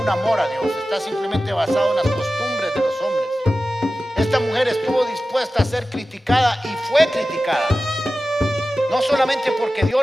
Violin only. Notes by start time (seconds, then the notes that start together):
Already playing: C5
0.27 A#4
0.63 A4
0.99 G4
1.08 A4
1.13 G4
1.70 C5
2.06 D5
2.12 C5
2.20 D5
2.76 C5
3.39 C5
3.45 A#4
4.09 A#4
4.17 A4
4.88 A#4
6.65 A#4
7.00 C5
7.54 D5
7.70 D#5
8.07 D#5
8.19 D5
8.78 C5
9.13 A#4
9.19 C5
9.27 A#4
9.49 A4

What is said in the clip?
un amor a Dios, está simplemente basado en las costumbres de los hombres. Esta mujer estuvo dispuesta a ser criticada y fue criticada. No solamente porque dio